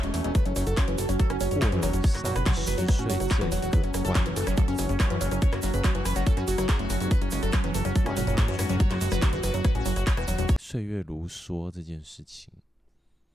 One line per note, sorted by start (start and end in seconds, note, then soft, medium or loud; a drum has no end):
0.00 0.11 E1 medium
0.00 0.34 F#3 medium
0.00 0.09 G#3 medium
0.00 0.37 A3 medium
0.00 0.10 C#4 medium
0.00 closed hi-hat medium
0.14 0.21 E1 loud
0.14 0.17 A3 medium
0.14 0.21 C#4 medium
0.14 cross-stick soft
0.14 open hi-hat loud
0.24 0.32 E1 medium
0.24 0.33 G#3 medium
0.24 0.31 C#4 medium
0.24 closed hi-hat medium
0.35 0.38 F#3 medium
0.35 10.56 F#3 medium
0.35 3.75 F#4 medium
0.35 0.42 B4 loud
0.35 kick loud
0.35 closed hi-hat loud
0.35 shaker soft
0.45 0.53 F#1 medium
0.45 0.49 F#3 medium
0.45 0.52 C#4 medium
0.45 closed hi-hat medium
0.56 0.64 F#1 loud
0.56 0.62 F#3 loud
0.56 0.63 C#4 medium
0.56 cross-stick soft
0.56 open hi-hat loud
0.56 shaker medium
0.67 0.74 F#1 medium
0.67 0.74 A4 medium
0.67 closed hi-hat medium
0.67 shaker soft
0.77 0.86 F#3 loud
0.77 0.84 C#4 medium
0.77 kick loud
0.77 cross-stick medium
0.77 clap loud
0.77 closed hi-hat medium
0.77 shaker soft
0.88 0.95 F#1 medium
0.88 0.93 E3 loud
0.88 0.95 C#4 medium
0.88 closed hi-hat medium
0.98 1.06 F#1 loud
0.98 1.07 E3 medium
0.98 1.05 A4 medium
0.98 open hi-hat loud
0.98 shaker loud
1.09 1.16 F#1 medium
1.09 1.15 F#3 loud
1.09 1.16 C#4 medium
1.09 cross-stick soft
1.09 closed hi-hat medium
1.09 shaker medium
1.19 1.25 F#3 loud
1.19 1.26 A4 loud
1.19 kick loud
1.19 closed hi-hat loud
1.19 shaker soft
1.30 1.37 F#1 medium
1.30 1.37 C#4 medium
1.30 1.36 C#4 loud
1.30 cross-stick medium
1.30 closed hi-hat medium
1.40 1.48 F#1 loud
1.40 1.46 F#3 loud
1.40 1.48 C#4 medium
1.40 open hi-hat loud
1.40 shaker loud
1.51 1.59 F#1 medium
1.51 1.55 F#3 medium
1.51 1.58 C#4 medium
1.51 closed hi-hat medium
1.51 shaker medium
1.62 1.67 F#3 medium
1.62 1.69 C#5 medium
1.62 kick loud
1.62 cross-stick soft
1.62 clap loud
1.62 closed hi-hat medium
1.62 shaker soft
1.72 1.80 F#2 medium
1.72 1.78 E3 loud
1.72 1.79 C#4 medium
1.72 closed hi-hat medium
1.83 1.90 F#1 loud
1.83 1.89 F#3 loud
1.83 1.90 C#4 medium
1.83 cross-stick medium
1.83 open hi-hat loud
1.83 shaker medium
1.93 2.01 F#1 loud
1.93 1.97 F#3 medium
1.93 2.00 C#4 medium
1.93 closed hi-hat medium
1.93 shaker medium
2.04 2.07 F#3 medium
2.04 2.11 C#5 loud
2.04 kick loud
2.04 closed hi-hat loud
2.04 shaker soft
2.15 2.22 F#1 medium
2.15 2.18 F#3 medium
2.15 2.21 F#4 medium
2.15 cross-stick soft
2.15 clap soft
2.15 closed hi-hat medium
2.25 2.33 F#1 loud
2.25 2.31 F#3 loud
2.25 2.32 F#4 medium
2.25 open hi-hat loud
2.25 shaker loud
2.35 2.43 F#1 loud
2.35 2.39 F#3 medium
2.35 2.43 B4 medium
2.35 cross-stick medium
2.35 closed hi-hat medium
2.35 shaker medium
2.46 2.55 F#3 loud
2.46 2.53 F#4 medium
2.46 kick loud
2.46 clap loud
2.46 closed hi-hat loud
2.46 shaker soft
2.57 2.64 F#1 medium
2.57 2.62 E3 loud
2.57 2.64 F#4 medium
2.57 closed hi-hat medium
2.67 2.75 F#1 loud
2.67 2.76 E3 medium
2.67 2.74 B4 medium
2.67 cross-stick soft
2.67 open hi-hat loud
2.67 shaker loud
2.78 2.85 F#1 medium
2.78 2.84 F#3 loud
2.78 2.85 F#4 medium
2.78 closed hi-hat medium
2.78 shaker medium
2.88 2.94 F#3 loud
2.88 2.95 B4 loud
2.88 kick loud
2.88 cross-stick medium
2.88 closed hi-hat loud
2.88 shaker soft
2.99 3.06 A1 medium
2.99 3.05 C#4 loud
2.99 3.06 F#4 medium
2.99 closed hi-hat medium
3.10 3.17 F#1 loud
3.10 3.15 F#3 loud
3.10 3.17 F#4 medium
3.10 open hi-hat loud
3.10 shaker loud
3.20 3.28 F#1 medium
3.20 3.24 F#3 medium
3.20 3.27 F#4 medium
3.20 cross-stick soft
3.20 closed hi-hat medium
3.20 shaker medium
3.31 3.36 F#3 medium
3.31 3.38 C#5 medium
3.31 kick loud
3.31 clap loud
3.31 closed hi-hat medium
3.31 shaker soft
3.41 3.49 E1 medium
3.41 3.47 E3 loud
3.41 3.48 F#4 medium
3.41 cross-stick medium
3.41 closed hi-hat medium
3.52 3.59 E1 loud
3.52 3.58 F#3 loud
3.52 3.59 F#4 medium
3.52 open hi-hat loud
3.52 shaker medium
3.62 3.70 E1 loud
3.62 3.66 F#3 medium
3.62 3.69 F#4 medium
3.62 closed hi-hat medium
3.62 shaker medium
3.73 3.76 F#3 medium
3.73 7.13 C#4 medium
3.73 3.80 B4 loud
3.73 kick loud
3.73 cross-stick soft
3.73 closed hi-hat medium
3.73 shaker soft
3.84 3.91 F#1 medium
3.84 3.87 F#3 medium
3.84 3.91 C#4 medium
3.84 closed hi-hat medium
3.94 4.02 F#1 loud
3.94 4.00 F#3 medium
3.94 4.01 C#4 medium
3.94 cross-stick medium
3.94 open hi-hat loud
3.94 shaker loud
4.05 4.12 F#1 loud
4.05 4.08 F#3 medium
4.05 4.12 A4 medium
4.05 closed hi-hat medium
4.05 shaker medium
4.15 4.24 F#3 loud
4.15 4.22 C#4 medium
4.15 kick loud
4.15 clap loud
4.15 closed hi-hat medium
4.15 shaker soft
4.26 4.33 F#1 medium
4.26 4.31 E3 loud
4.26 4.33 C#4 medium
4.26 cross-stick soft
4.26 closed hi-hat medium
4.36 4.44 F#1 loud
4.36 4.45 E3 medium
4.36 4.43 A4 medium
4.36 open hi-hat loud
4.36 shaker loud
4.47 4.54 F#1 medium
4.47 4.53 F#3 loud
4.47 4.54 C#4 medium
4.47 cross-stick medium
4.47 closed hi-hat medium
4.47 shaker medium
4.57 4.63 F#3 loud
4.57 4.64 A4 loud
4.57 kick loud
4.57 closed hi-hat medium
4.57 shaker soft
4.68 4.75 F#1 medium
4.68 4.75 C#4 medium
4.68 4.74 C#4 loud
4.68 closed hi-hat medium
4.78 4.86 F#1 loud
4.78 4.84 F#3 loud
4.78 4.86 C#4 medium
4.78 cross-stick soft
4.78 open hi-hat loud
4.78 shaker loud
4.89 4.97 F#1 medium
4.89 4.93 F#3 medium
4.89 4.96 C#4 medium
4.89 closed hi-hat soft
4.89 shaker medium
5.00 5.05 F#3 medium
5.00 5.07 C#5 medium
5.00 kick loud
5.00 cross-stick medium
5.00 clap loud
5.00 closed hi-hat medium
5.00 shaker soft
5.10 5.18 F#2 medium
5.10 5.16 E3 loud
5.10 5.17 C#4 medium
5.10 closed hi-hat medium
5.21 5.28 F#1 loud
5.21 5.27 F#3 loud
5.21 5.28 C#4 medium
5.21 open hi-hat loud
5.21 shaker loud
5.31 5.39 F#1 loud
5.31 5.35 F#3 medium
5.31 5.38 C#4 medium
5.31 cross-stick soft
5.31 closed hi-hat medium
5.31 shaker medium
5.42 5.45 F#3 medium
5.42 5.49 C#5 loud
5.42 kick loud
5.42 closed hi-hat medium
5.42 shaker soft
5.53 5.60 F#1 medium
5.53 5.56 F#3 medium
5.53 5.60 F#4 medium
5.53 cross-stick medium
5.53 clap soft
5.53 closed hi-hat medium
5.62 5.71 F#1 loud
5.62 5.69 F#3 loud
5.62 5.70 F#4 medium
5.62 open hi-hat loud
5.62 shaker loud
5.74 5.81 F#1 loud
5.74 5.77 F#3 medium
5.74 5.81 B4 medium
5.74 closed hi-hat medium
5.74 shaker medium
5.84 5.93 F#3 loud
5.84 5.91 F#4 medium
5.84 kick loud
5.84 cross-stick soft
5.84 clap loud
5.84 closed hi-hat medium
5.84 shaker soft
5.95 6.02 F#1 medium
5.95 6.01 E3 loud
5.95 6.02 F#4 medium
5.95 closed hi-hat soft
6.05 6.13 F#1 loud
6.05 6.14 E3 medium
6.05 6.12 B4 medium
6.05 cross-stick medium
6.05 open hi-hat loud
6.05 shaker loud
6.15 6.23 F#1 medium
6.15 6.22 F#3 loud
6.15 6.23 F#4 medium
6.15 closed hi-hat medium
6.15 shaker medium
6.26 6.32 F#3 loud
6.26 6.33 A4 loud
6.26 kick loud
6.26 closed hi-hat medium
6.26 shaker soft
6.37 6.44 F#2 medium
6.37 6.43 C#4 loud
6.37 6.44 F#4 medium
6.37 cross-stick soft
6.37 closed hi-hat medium
6.48 6.55 F#1 loud
6.48 6.56 F#4 medium
6.48 6.55 F#4 medium
6.48 open hi-hat loud
6.48 shaker medium
6.58 6.66 F#1 loud
6.58 6.67 F#3 loud
6.58 6.65 F#4 medium
6.58 cross-stick medium
6.58 closed hi-hat soft
6.58 shaker medium
6.69 6.76 G#4 medium
6.69 kick loud
6.69 clap loud
6.69 closed hi-hat medium
6.69 shaker soft
6.79 6.87 F#1 medium
6.79 6.85 A3 medium
6.79 6.86 F#4 medium
6.79 closed hi-hat soft
6.90 6.97 F#1 loud
6.90 6.96 F#4 medium
6.90 6.97 F#4 medium
6.90 cross-stick soft
6.90 open hi-hat loud
6.90 shaker medium
7.00 7.08 F#1 medium
7.00 7.06 F#3 medium
7.00 7.07 F#4 medium
7.00 closed hi-hat medium
7.00 shaker soft
7.11 7.14 F#3 medium
7.11 10.51 F#4 medium
7.11 7.18 B4 loud
7.11 kick loud
7.11 closed hi-hat medium
7.11 shaker soft
7.22 7.29 F#1 medium
7.22 7.25 F#3 medium
7.22 7.29 C#4 medium
7.22 closed hi-hat medium
7.31 7.40 F#1 loud
7.31 7.41 G#3 medium
7.31 7.39 C#4 medium
7.31 cross-stick soft
7.31 open hi-hat loud
7.31 shaker medium
7.43 7.50 F#1 loud
7.43 7.46 F#3 medium
7.43 7.50 A4 medium
7.43 closed hi-hat soft
7.43 shaker medium
7.52 7.62 F#3 loud
7.52 7.60 C#4 medium
7.52 kick loud
7.52 cross-stick medium
7.52 clap loud
7.52 closed hi-hat medium
7.52 shaker soft
7.64 7.71 F#1 medium
7.64 7.70 E3 loud
7.64 7.71 C#4 medium
7.64 closed hi-hat medium
7.74 7.82 F#1 medium
7.74 7.83 E3 medium
7.74 7.81 A4 medium
7.74 open hi-hat loud
7.74 shaker medium
7.85 7.92 F#1 medium
7.85 7.91 F#3 loud
7.85 7.92 C#4 medium
7.85 cross-stick soft
7.85 closed hi-hat medium
7.85 shaker medium
7.95 8.01 F#3 loud
7.95 8.02 A4 loud
7.95 kick loud
7.95 closed hi-hat medium
7.95 shaker soft
8.06 8.14 F#1 medium
8.06 8.13 C#4 medium
8.06 8.12 C#4 loud
8.06 cross-stick medium
8.06 closed hi-hat medium
8.17 8.24 F#1 loud
8.17 8.22 F#3 loud
8.17 8.24 C#4 medium
8.17 open hi-hat loud
8.17 shaker loud
8.27 8.35 F#1 loud
8.27 8.31 F#3 medium
8.27 8.34 C#4 medium
8.27 closed hi-hat soft
8.27 shaker medium
8.38 8.45 C#5 loud
8.38 kick loud
8.38 cross-stick soft
8.38 clap loud
8.38 closed hi-hat medium
8.38 shaker soft
8.48 8.56 F#2 medium
8.48 8.54 E3 loud
8.48 8.55 C#4 medium
8.48 closed hi-hat medium
8.59 8.66 F#1 loud
8.59 8.65 F#3 loud
8.59 8.66 C#4 medium
8.59 cross-stick medium
8.59 open hi-hat loud
8.59 shaker loud
8.69 8.77 F#1 loud
8.69 8.73 F#3 medium
8.69 8.76 C#4 medium
8.69 closed hi-hat medium
8.69 shaker soft
8.80 8.83 F#3 medium
8.80 8.87 C#5 loud
8.80 kick loud
8.80 closed hi-hat loud
8.80 shaker soft
8.90 8.98 F#1 medium
8.90 8.94 F#3 medium
8.90 8.97 F#4 medium
8.90 cross-stick soft
8.90 clap soft
8.90 closed hi-hat medium
9.01 9.09 F#1 loud
9.01 9.10 G#3 medium
9.01 9.08 F#4 medium
9.01 open hi-hat loud
9.01 shaker loud
9.12 9.19 F#1 loud
9.12 9.15 F#3 medium
9.12 9.19 B4 medium
9.12 cross-stick medium
9.12 closed hi-hat medium
9.12 shaker medium
9.22 9.31 F#3 loud
9.22 9.29 F#4 medium
9.22 kick loud
9.22 clap loud
9.22 closed hi-hat medium
9.22 shaker soft
9.33 9.40 F#1 medium
9.33 9.39 E3 loud
9.33 9.40 F#4 medium
9.33 closed hi-hat medium
9.43 9.51 F#1 medium
9.43 9.52 E3 medium
9.43 9.50 B4 medium
9.43 cross-stick soft
9.43 open hi-hat loud
9.43 shaker medium
9.54 9.61 F#1 medium
9.54 9.60 F#3 loud
9.54 9.61 F#4 medium
9.54 closed hi-hat medium
9.54 shaker medium
9.64 9.70 F#3 loud
9.64 9.71 B4 loud
9.64 kick loud
9.64 cross-stick medium
9.64 closed hi-hat medium
9.64 shaker soft
9.75 9.83 A1 medium
9.75 9.81 C#4 loud
9.75 9.82 F#4 medium
9.75 closed hi-hat medium
9.85 9.93 F#1 loud
9.85 9.91 F#3 loud
9.85 9.93 F#4 medium
9.85 open hi-hat loud
9.85 shaker medium
9.96 10.04 F#1 medium
9.96 10.00 F#3 medium
9.96 10.03 F#4 medium
9.96 cross-stick soft
9.96 closed hi-hat medium
9.96 shaker medium
10.07 10.12 F#3 medium
10.07 10.14 C#5 medium
10.07 kick loud
10.07 clap loud
10.07 closed hi-hat medium
10.07 shaker soft
10.17 10.25 E1 medium
10.17 10.23 E3 loud
10.17 10.24 F#4 medium
10.17 cross-stick medium
10.17 closed hi-hat soft
10.28 10.35 E1 loud
10.28 10.34 F#3 loud
10.28 10.35 F#4 medium
10.28 open hi-hat loud
10.28 shaker loud
10.38 10.46 E1 medium
10.38 10.42 F#3 medium
10.38 10.45 F#4 medium
10.38 closed hi-hat medium
10.38 shaker soft
10.48 10.52 F#3 medium
10.48 10.56 A3 medium
10.48 10.56 C#5 loud
10.48 kick loud
10.48 cross-stick soft
10.48 closed hi-hat loud
10.48 shaker soft